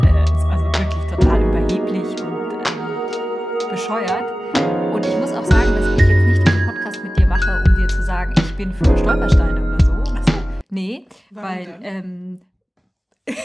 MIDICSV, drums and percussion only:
0, 0, Header, 1, 2, 480
1, 0, Start_track
1, 0, Key_signature, 6, "major"
1, 0, Tempo, 952381
1, 857, Time_signature, 4, 2, 24, 8
1, 5348, End_track
2, 0, Start_track
2, 0, Title_t, "Drums"
2, 16, Note_on_c, 9, 36, 89
2, 66, Note_off_c, 9, 36, 0
2, 134, Note_on_c, 9, 42, 72
2, 185, Note_off_c, 9, 42, 0
2, 373, Note_on_c, 9, 42, 62
2, 376, Note_on_c, 9, 39, 108
2, 423, Note_off_c, 9, 42, 0
2, 426, Note_off_c, 9, 39, 0
2, 613, Note_on_c, 9, 42, 64
2, 615, Note_on_c, 9, 36, 90
2, 663, Note_off_c, 9, 42, 0
2, 666, Note_off_c, 9, 36, 0
2, 854, Note_on_c, 9, 42, 72
2, 905, Note_off_c, 9, 42, 0
2, 1096, Note_on_c, 9, 42, 67
2, 1147, Note_off_c, 9, 42, 0
2, 1336, Note_on_c, 9, 42, 57
2, 1339, Note_on_c, 9, 39, 107
2, 1386, Note_off_c, 9, 42, 0
2, 1389, Note_off_c, 9, 39, 0
2, 1576, Note_on_c, 9, 42, 63
2, 1627, Note_off_c, 9, 42, 0
2, 1817, Note_on_c, 9, 42, 65
2, 1867, Note_off_c, 9, 42, 0
2, 2056, Note_on_c, 9, 42, 74
2, 2107, Note_off_c, 9, 42, 0
2, 2295, Note_on_c, 9, 42, 68
2, 2298, Note_on_c, 9, 39, 105
2, 2346, Note_off_c, 9, 42, 0
2, 2349, Note_off_c, 9, 39, 0
2, 2537, Note_on_c, 9, 46, 71
2, 2587, Note_off_c, 9, 46, 0
2, 2777, Note_on_c, 9, 36, 120
2, 2777, Note_on_c, 9, 42, 75
2, 2777, Note_on_c, 9, 49, 102
2, 2827, Note_off_c, 9, 36, 0
2, 2828, Note_off_c, 9, 42, 0
2, 2828, Note_off_c, 9, 49, 0
2, 3016, Note_on_c, 9, 36, 93
2, 3018, Note_on_c, 9, 42, 68
2, 3067, Note_off_c, 9, 36, 0
2, 3069, Note_off_c, 9, 42, 0
2, 3257, Note_on_c, 9, 42, 64
2, 3260, Note_on_c, 9, 38, 112
2, 3307, Note_off_c, 9, 42, 0
2, 3310, Note_off_c, 9, 38, 0
2, 3497, Note_on_c, 9, 42, 62
2, 3547, Note_off_c, 9, 42, 0
2, 3616, Note_on_c, 9, 36, 91
2, 3667, Note_off_c, 9, 36, 0
2, 3737, Note_on_c, 9, 42, 68
2, 3787, Note_off_c, 9, 42, 0
2, 3857, Note_on_c, 9, 36, 100
2, 3908, Note_off_c, 9, 36, 0
2, 3977, Note_on_c, 9, 42, 72
2, 4027, Note_off_c, 9, 42, 0
2, 4215, Note_on_c, 9, 42, 69
2, 4218, Note_on_c, 9, 38, 117
2, 4266, Note_off_c, 9, 42, 0
2, 4269, Note_off_c, 9, 38, 0
2, 4456, Note_on_c, 9, 42, 70
2, 4457, Note_on_c, 9, 36, 98
2, 4507, Note_off_c, 9, 42, 0
2, 4508, Note_off_c, 9, 36, 0
2, 4697, Note_on_c, 9, 36, 119
2, 4697, Note_on_c, 9, 42, 75
2, 4747, Note_off_c, 9, 36, 0
2, 4747, Note_off_c, 9, 42, 0
2, 4935, Note_on_c, 9, 36, 98
2, 4936, Note_on_c, 9, 42, 72
2, 4986, Note_off_c, 9, 36, 0
2, 4987, Note_off_c, 9, 42, 0
2, 5175, Note_on_c, 9, 42, 62
2, 5178, Note_on_c, 9, 38, 116
2, 5225, Note_off_c, 9, 42, 0
2, 5228, Note_off_c, 9, 38, 0
2, 5348, End_track
0, 0, End_of_file